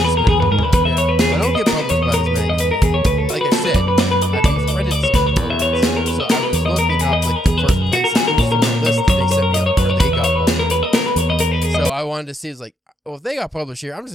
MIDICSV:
0, 0, Header, 1, 4, 480
1, 0, Start_track
1, 0, Tempo, 463679
1, 762, Time_signature, 5, 2, 24, 8
1, 12315, End_track
2, 0, Start_track
2, 0, Title_t, "Clean electric guitar"
2, 0, Program_c, 0, 27
2, 48, Note_on_c, 0, 71, 66
2, 165, Note_off_c, 0, 71, 0
2, 178, Note_on_c, 0, 70, 62
2, 290, Note_off_c, 0, 70, 0
2, 298, Note_on_c, 0, 68, 68
2, 410, Note_off_c, 0, 68, 0
2, 416, Note_on_c, 0, 71, 67
2, 529, Note_off_c, 0, 71, 0
2, 537, Note_on_c, 0, 70, 68
2, 651, Note_off_c, 0, 70, 0
2, 651, Note_on_c, 0, 71, 64
2, 753, Note_off_c, 0, 71, 0
2, 766, Note_on_c, 0, 71, 74
2, 880, Note_off_c, 0, 71, 0
2, 884, Note_on_c, 0, 76, 61
2, 1003, Note_off_c, 0, 76, 0
2, 1015, Note_on_c, 0, 73, 60
2, 1125, Note_on_c, 0, 71, 58
2, 1129, Note_off_c, 0, 73, 0
2, 1239, Note_off_c, 0, 71, 0
2, 1243, Note_on_c, 0, 68, 63
2, 1368, Note_off_c, 0, 68, 0
2, 1368, Note_on_c, 0, 70, 65
2, 1485, Note_off_c, 0, 70, 0
2, 1485, Note_on_c, 0, 71, 60
2, 1604, Note_off_c, 0, 71, 0
2, 1605, Note_on_c, 0, 75, 58
2, 1724, Note_off_c, 0, 75, 0
2, 1733, Note_on_c, 0, 70, 66
2, 1853, Note_off_c, 0, 70, 0
2, 1853, Note_on_c, 0, 71, 62
2, 1967, Note_on_c, 0, 73, 62
2, 1968, Note_off_c, 0, 71, 0
2, 2085, Note_off_c, 0, 73, 0
2, 2096, Note_on_c, 0, 75, 54
2, 2210, Note_off_c, 0, 75, 0
2, 2214, Note_on_c, 0, 70, 74
2, 2328, Note_off_c, 0, 70, 0
2, 2343, Note_on_c, 0, 71, 63
2, 2453, Note_off_c, 0, 71, 0
2, 2453, Note_on_c, 0, 68, 64
2, 2568, Note_off_c, 0, 68, 0
2, 2583, Note_on_c, 0, 75, 61
2, 2693, Note_off_c, 0, 75, 0
2, 2695, Note_on_c, 0, 71, 68
2, 2804, Note_off_c, 0, 71, 0
2, 2809, Note_on_c, 0, 70, 62
2, 2931, Note_off_c, 0, 70, 0
2, 2931, Note_on_c, 0, 68, 64
2, 3044, Note_on_c, 0, 73, 58
2, 3047, Note_off_c, 0, 68, 0
2, 3164, Note_off_c, 0, 73, 0
2, 3170, Note_on_c, 0, 71, 69
2, 3296, Note_off_c, 0, 71, 0
2, 3296, Note_on_c, 0, 69, 65
2, 3419, Note_off_c, 0, 69, 0
2, 3419, Note_on_c, 0, 66, 66
2, 3530, Note_on_c, 0, 71, 57
2, 3532, Note_off_c, 0, 66, 0
2, 3654, Note_off_c, 0, 71, 0
2, 3654, Note_on_c, 0, 69, 65
2, 3769, Note_off_c, 0, 69, 0
2, 3777, Note_on_c, 0, 71, 64
2, 3886, Note_off_c, 0, 71, 0
2, 3890, Note_on_c, 0, 74, 58
2, 4007, Note_off_c, 0, 74, 0
2, 4017, Note_on_c, 0, 71, 60
2, 4134, Note_off_c, 0, 71, 0
2, 4134, Note_on_c, 0, 74, 69
2, 4250, Note_off_c, 0, 74, 0
2, 4259, Note_on_c, 0, 71, 58
2, 4373, Note_off_c, 0, 71, 0
2, 4373, Note_on_c, 0, 74, 65
2, 4486, Note_on_c, 0, 69, 57
2, 4489, Note_off_c, 0, 74, 0
2, 4606, Note_off_c, 0, 69, 0
2, 4614, Note_on_c, 0, 74, 80
2, 4724, Note_off_c, 0, 74, 0
2, 4724, Note_on_c, 0, 71, 68
2, 4848, Note_off_c, 0, 71, 0
2, 4848, Note_on_c, 0, 74, 63
2, 4974, Note_off_c, 0, 74, 0
2, 4974, Note_on_c, 0, 71, 65
2, 5087, Note_off_c, 0, 71, 0
2, 5087, Note_on_c, 0, 74, 67
2, 5206, Note_off_c, 0, 74, 0
2, 5212, Note_on_c, 0, 73, 61
2, 5329, Note_off_c, 0, 73, 0
2, 5333, Note_on_c, 0, 71, 65
2, 5452, Note_off_c, 0, 71, 0
2, 5452, Note_on_c, 0, 73, 55
2, 5566, Note_off_c, 0, 73, 0
2, 5566, Note_on_c, 0, 71, 80
2, 5686, Note_off_c, 0, 71, 0
2, 5698, Note_on_c, 0, 76, 66
2, 5812, Note_off_c, 0, 76, 0
2, 5817, Note_on_c, 0, 73, 69
2, 5931, Note_off_c, 0, 73, 0
2, 5933, Note_on_c, 0, 71, 62
2, 6048, Note_off_c, 0, 71, 0
2, 6048, Note_on_c, 0, 68, 69
2, 6167, Note_off_c, 0, 68, 0
2, 6175, Note_on_c, 0, 70, 66
2, 6290, Note_off_c, 0, 70, 0
2, 6290, Note_on_c, 0, 71, 67
2, 6417, Note_off_c, 0, 71, 0
2, 6417, Note_on_c, 0, 75, 59
2, 6531, Note_off_c, 0, 75, 0
2, 6537, Note_on_c, 0, 70, 67
2, 6651, Note_off_c, 0, 70, 0
2, 6656, Note_on_c, 0, 71, 60
2, 6776, Note_off_c, 0, 71, 0
2, 6776, Note_on_c, 0, 73, 66
2, 6887, Note_off_c, 0, 73, 0
2, 6891, Note_on_c, 0, 75, 55
2, 7008, Note_off_c, 0, 75, 0
2, 7024, Note_on_c, 0, 70, 78
2, 7134, Note_off_c, 0, 70, 0
2, 7138, Note_on_c, 0, 71, 67
2, 7257, Note_off_c, 0, 71, 0
2, 7257, Note_on_c, 0, 68, 66
2, 7371, Note_off_c, 0, 68, 0
2, 7382, Note_on_c, 0, 75, 65
2, 7490, Note_off_c, 0, 75, 0
2, 7490, Note_on_c, 0, 71, 71
2, 7619, Note_off_c, 0, 71, 0
2, 7619, Note_on_c, 0, 70, 66
2, 7731, Note_off_c, 0, 70, 0
2, 7731, Note_on_c, 0, 68, 67
2, 7843, Note_off_c, 0, 68, 0
2, 7843, Note_on_c, 0, 71, 62
2, 7970, Note_off_c, 0, 71, 0
2, 7970, Note_on_c, 0, 70, 83
2, 8092, Note_off_c, 0, 70, 0
2, 8092, Note_on_c, 0, 68, 67
2, 8208, Note_off_c, 0, 68, 0
2, 8212, Note_on_c, 0, 66, 65
2, 8324, Note_on_c, 0, 70, 63
2, 8328, Note_off_c, 0, 66, 0
2, 8451, Note_off_c, 0, 70, 0
2, 8451, Note_on_c, 0, 68, 68
2, 8562, Note_off_c, 0, 68, 0
2, 8567, Note_on_c, 0, 70, 63
2, 8687, Note_off_c, 0, 70, 0
2, 8687, Note_on_c, 0, 73, 65
2, 8806, Note_off_c, 0, 73, 0
2, 8818, Note_on_c, 0, 70, 62
2, 8928, Note_off_c, 0, 70, 0
2, 8928, Note_on_c, 0, 73, 71
2, 9053, Note_off_c, 0, 73, 0
2, 9053, Note_on_c, 0, 70, 61
2, 9168, Note_off_c, 0, 70, 0
2, 9176, Note_on_c, 0, 73, 66
2, 9293, Note_off_c, 0, 73, 0
2, 9293, Note_on_c, 0, 70, 61
2, 9408, Note_off_c, 0, 70, 0
2, 9416, Note_on_c, 0, 73, 80
2, 9531, Note_off_c, 0, 73, 0
2, 9531, Note_on_c, 0, 70, 60
2, 9640, Note_off_c, 0, 70, 0
2, 9644, Note_on_c, 0, 73, 61
2, 9753, Note_off_c, 0, 73, 0
2, 9757, Note_on_c, 0, 70, 64
2, 9874, Note_off_c, 0, 70, 0
2, 9878, Note_on_c, 0, 75, 68
2, 9999, Note_off_c, 0, 75, 0
2, 10003, Note_on_c, 0, 73, 65
2, 10123, Note_off_c, 0, 73, 0
2, 10129, Note_on_c, 0, 71, 62
2, 10244, Note_off_c, 0, 71, 0
2, 10244, Note_on_c, 0, 73, 58
2, 10346, Note_off_c, 0, 73, 0
2, 10351, Note_on_c, 0, 71, 78
2, 10476, Note_off_c, 0, 71, 0
2, 10489, Note_on_c, 0, 76, 62
2, 10599, Note_off_c, 0, 76, 0
2, 10603, Note_on_c, 0, 73, 66
2, 10721, Note_off_c, 0, 73, 0
2, 10721, Note_on_c, 0, 71, 63
2, 10841, Note_off_c, 0, 71, 0
2, 10841, Note_on_c, 0, 68, 67
2, 10961, Note_off_c, 0, 68, 0
2, 10968, Note_on_c, 0, 70, 67
2, 11084, Note_off_c, 0, 70, 0
2, 11090, Note_on_c, 0, 71, 66
2, 11209, Note_off_c, 0, 71, 0
2, 11209, Note_on_c, 0, 75, 58
2, 11325, Note_off_c, 0, 75, 0
2, 11330, Note_on_c, 0, 70, 75
2, 11445, Note_off_c, 0, 70, 0
2, 11452, Note_on_c, 0, 71, 61
2, 11572, Note_off_c, 0, 71, 0
2, 11572, Note_on_c, 0, 73, 61
2, 11686, Note_off_c, 0, 73, 0
2, 11696, Note_on_c, 0, 75, 61
2, 11805, Note_on_c, 0, 70, 78
2, 11808, Note_off_c, 0, 75, 0
2, 11920, Note_off_c, 0, 70, 0
2, 11920, Note_on_c, 0, 71, 64
2, 12039, Note_off_c, 0, 71, 0
2, 12039, Note_on_c, 0, 68, 68
2, 12159, Note_off_c, 0, 68, 0
2, 12159, Note_on_c, 0, 75, 62
2, 12276, Note_on_c, 0, 71, 73
2, 12279, Note_off_c, 0, 75, 0
2, 12315, Note_off_c, 0, 71, 0
2, 12315, End_track
3, 0, Start_track
3, 0, Title_t, "Fingered electric bass"
3, 0, Program_c, 1, 33
3, 0, Note_on_c, 1, 40, 88
3, 220, Note_off_c, 1, 40, 0
3, 282, Note_on_c, 1, 40, 77
3, 491, Note_off_c, 1, 40, 0
3, 532, Note_on_c, 1, 44, 83
3, 632, Note_off_c, 1, 44, 0
3, 755, Note_on_c, 1, 40, 93
3, 1595, Note_off_c, 1, 40, 0
3, 1973, Note_on_c, 1, 40, 74
3, 2805, Note_off_c, 1, 40, 0
3, 2918, Note_on_c, 1, 40, 84
3, 3130, Note_off_c, 1, 40, 0
3, 3160, Note_on_c, 1, 38, 85
3, 3371, Note_off_c, 1, 38, 0
3, 3877, Note_on_c, 1, 42, 74
3, 4508, Note_off_c, 1, 42, 0
3, 4595, Note_on_c, 1, 38, 83
3, 5227, Note_off_c, 1, 38, 0
3, 5320, Note_on_c, 1, 38, 82
3, 5555, Note_off_c, 1, 38, 0
3, 5555, Note_on_c, 1, 40, 95
3, 6396, Note_off_c, 1, 40, 0
3, 6757, Note_on_c, 1, 40, 84
3, 7596, Note_off_c, 1, 40, 0
3, 7718, Note_on_c, 1, 40, 81
3, 7930, Note_off_c, 1, 40, 0
3, 7960, Note_on_c, 1, 42, 86
3, 8171, Note_off_c, 1, 42, 0
3, 8679, Note_on_c, 1, 46, 81
3, 9308, Note_off_c, 1, 46, 0
3, 9402, Note_on_c, 1, 42, 83
3, 10029, Note_off_c, 1, 42, 0
3, 10117, Note_on_c, 1, 42, 75
3, 10355, Note_off_c, 1, 42, 0
3, 10355, Note_on_c, 1, 40, 90
3, 11193, Note_off_c, 1, 40, 0
3, 11550, Note_on_c, 1, 40, 77
3, 12315, Note_off_c, 1, 40, 0
3, 12315, End_track
4, 0, Start_track
4, 0, Title_t, "Drums"
4, 279, Note_on_c, 9, 36, 87
4, 282, Note_on_c, 9, 47, 55
4, 383, Note_off_c, 9, 36, 0
4, 386, Note_off_c, 9, 47, 0
4, 438, Note_on_c, 9, 45, 68
4, 541, Note_off_c, 9, 45, 0
4, 605, Note_on_c, 9, 43, 74
4, 709, Note_off_c, 9, 43, 0
4, 752, Note_on_c, 9, 42, 70
4, 757, Note_on_c, 9, 36, 91
4, 855, Note_off_c, 9, 42, 0
4, 860, Note_off_c, 9, 36, 0
4, 1002, Note_on_c, 9, 42, 50
4, 1106, Note_off_c, 9, 42, 0
4, 1231, Note_on_c, 9, 42, 67
4, 1235, Note_on_c, 9, 38, 86
4, 1334, Note_off_c, 9, 42, 0
4, 1338, Note_off_c, 9, 38, 0
4, 1474, Note_on_c, 9, 42, 48
4, 1577, Note_off_c, 9, 42, 0
4, 1720, Note_on_c, 9, 42, 68
4, 1724, Note_on_c, 9, 38, 88
4, 1824, Note_off_c, 9, 42, 0
4, 1828, Note_off_c, 9, 38, 0
4, 1957, Note_on_c, 9, 42, 53
4, 2061, Note_off_c, 9, 42, 0
4, 2195, Note_on_c, 9, 42, 77
4, 2299, Note_off_c, 9, 42, 0
4, 2439, Note_on_c, 9, 42, 52
4, 2542, Note_off_c, 9, 42, 0
4, 2675, Note_on_c, 9, 42, 70
4, 2778, Note_off_c, 9, 42, 0
4, 2917, Note_on_c, 9, 42, 55
4, 2919, Note_on_c, 9, 36, 71
4, 3020, Note_off_c, 9, 42, 0
4, 3022, Note_off_c, 9, 36, 0
4, 3153, Note_on_c, 9, 42, 73
4, 3158, Note_on_c, 9, 36, 99
4, 3257, Note_off_c, 9, 42, 0
4, 3262, Note_off_c, 9, 36, 0
4, 3404, Note_on_c, 9, 42, 55
4, 3508, Note_off_c, 9, 42, 0
4, 3639, Note_on_c, 9, 42, 71
4, 3643, Note_on_c, 9, 38, 91
4, 3743, Note_off_c, 9, 42, 0
4, 3747, Note_off_c, 9, 38, 0
4, 3875, Note_on_c, 9, 42, 46
4, 3877, Note_on_c, 9, 36, 62
4, 3979, Note_off_c, 9, 42, 0
4, 3981, Note_off_c, 9, 36, 0
4, 4117, Note_on_c, 9, 42, 66
4, 4121, Note_on_c, 9, 38, 96
4, 4220, Note_off_c, 9, 42, 0
4, 4224, Note_off_c, 9, 38, 0
4, 4364, Note_on_c, 9, 42, 50
4, 4467, Note_off_c, 9, 42, 0
4, 4598, Note_on_c, 9, 36, 96
4, 4600, Note_on_c, 9, 42, 68
4, 4701, Note_off_c, 9, 36, 0
4, 4703, Note_off_c, 9, 42, 0
4, 4839, Note_on_c, 9, 42, 51
4, 4943, Note_off_c, 9, 42, 0
4, 5081, Note_on_c, 9, 42, 62
4, 5185, Note_off_c, 9, 42, 0
4, 5318, Note_on_c, 9, 36, 70
4, 5319, Note_on_c, 9, 42, 54
4, 5324, Note_on_c, 9, 38, 31
4, 5422, Note_off_c, 9, 36, 0
4, 5423, Note_off_c, 9, 42, 0
4, 5427, Note_off_c, 9, 38, 0
4, 5549, Note_on_c, 9, 42, 69
4, 5556, Note_on_c, 9, 36, 99
4, 5653, Note_off_c, 9, 42, 0
4, 5660, Note_off_c, 9, 36, 0
4, 5790, Note_on_c, 9, 42, 58
4, 5894, Note_off_c, 9, 42, 0
4, 6030, Note_on_c, 9, 42, 66
4, 6034, Note_on_c, 9, 38, 91
4, 6134, Note_off_c, 9, 42, 0
4, 6138, Note_off_c, 9, 38, 0
4, 6273, Note_on_c, 9, 42, 55
4, 6377, Note_off_c, 9, 42, 0
4, 6515, Note_on_c, 9, 42, 70
4, 6519, Note_on_c, 9, 38, 92
4, 6619, Note_off_c, 9, 42, 0
4, 6623, Note_off_c, 9, 38, 0
4, 6760, Note_on_c, 9, 42, 54
4, 6863, Note_off_c, 9, 42, 0
4, 7000, Note_on_c, 9, 42, 74
4, 7104, Note_off_c, 9, 42, 0
4, 7240, Note_on_c, 9, 42, 52
4, 7343, Note_off_c, 9, 42, 0
4, 7477, Note_on_c, 9, 42, 73
4, 7581, Note_off_c, 9, 42, 0
4, 7720, Note_on_c, 9, 36, 72
4, 7720, Note_on_c, 9, 42, 56
4, 7823, Note_off_c, 9, 36, 0
4, 7823, Note_off_c, 9, 42, 0
4, 7956, Note_on_c, 9, 42, 72
4, 7959, Note_on_c, 9, 36, 98
4, 8059, Note_off_c, 9, 42, 0
4, 8062, Note_off_c, 9, 36, 0
4, 8205, Note_on_c, 9, 42, 52
4, 8309, Note_off_c, 9, 42, 0
4, 8439, Note_on_c, 9, 42, 68
4, 8443, Note_on_c, 9, 38, 93
4, 8542, Note_off_c, 9, 42, 0
4, 8546, Note_off_c, 9, 38, 0
4, 8677, Note_on_c, 9, 36, 68
4, 8677, Note_on_c, 9, 42, 49
4, 8780, Note_off_c, 9, 36, 0
4, 8780, Note_off_c, 9, 42, 0
4, 8923, Note_on_c, 9, 42, 70
4, 8927, Note_on_c, 9, 38, 92
4, 9026, Note_off_c, 9, 42, 0
4, 9031, Note_off_c, 9, 38, 0
4, 9158, Note_on_c, 9, 42, 50
4, 9262, Note_off_c, 9, 42, 0
4, 9398, Note_on_c, 9, 36, 99
4, 9402, Note_on_c, 9, 42, 73
4, 9501, Note_off_c, 9, 36, 0
4, 9506, Note_off_c, 9, 42, 0
4, 9639, Note_on_c, 9, 42, 48
4, 9742, Note_off_c, 9, 42, 0
4, 9879, Note_on_c, 9, 42, 67
4, 9982, Note_off_c, 9, 42, 0
4, 10116, Note_on_c, 9, 42, 55
4, 10117, Note_on_c, 9, 36, 68
4, 10220, Note_off_c, 9, 42, 0
4, 10221, Note_off_c, 9, 36, 0
4, 10353, Note_on_c, 9, 42, 77
4, 10356, Note_on_c, 9, 36, 100
4, 10456, Note_off_c, 9, 42, 0
4, 10460, Note_off_c, 9, 36, 0
4, 10598, Note_on_c, 9, 42, 56
4, 10701, Note_off_c, 9, 42, 0
4, 10839, Note_on_c, 9, 42, 74
4, 10844, Note_on_c, 9, 38, 88
4, 10943, Note_off_c, 9, 42, 0
4, 10947, Note_off_c, 9, 38, 0
4, 11077, Note_on_c, 9, 42, 57
4, 11180, Note_off_c, 9, 42, 0
4, 11315, Note_on_c, 9, 42, 71
4, 11319, Note_on_c, 9, 38, 95
4, 11418, Note_off_c, 9, 42, 0
4, 11422, Note_off_c, 9, 38, 0
4, 11557, Note_on_c, 9, 42, 55
4, 11660, Note_off_c, 9, 42, 0
4, 11788, Note_on_c, 9, 42, 83
4, 11892, Note_off_c, 9, 42, 0
4, 12025, Note_on_c, 9, 42, 50
4, 12129, Note_off_c, 9, 42, 0
4, 12269, Note_on_c, 9, 42, 69
4, 12315, Note_off_c, 9, 42, 0
4, 12315, End_track
0, 0, End_of_file